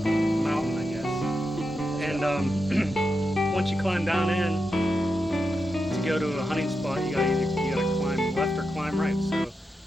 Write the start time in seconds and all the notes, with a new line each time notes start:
0.05 A2 E3 G3 C4 E4
0.45 G3
0.63 B2
1.03 C3 F#4
1.21 D3 A3 C4
1.61 C4
1.78 D3 C4
2.19 F#4
2.37 G2 D4
2.96 G2 A4
3.36 G4
3.54 G2
3.96 D4
4.13 G2 F#4
4.72 F#2 F#3 A3 E4
5.30 F#2 D4
5.74 D#4
5.91 B2 F#3 G3
6.34 G3
6.52 C3 D#4
6.96 D#3 F#4
7.15 E2 G3 B3 G4
7.57 A4
7.74 G3 B4
8.18 A4
8.35 E2 G4
8.93 G3
9.32 E4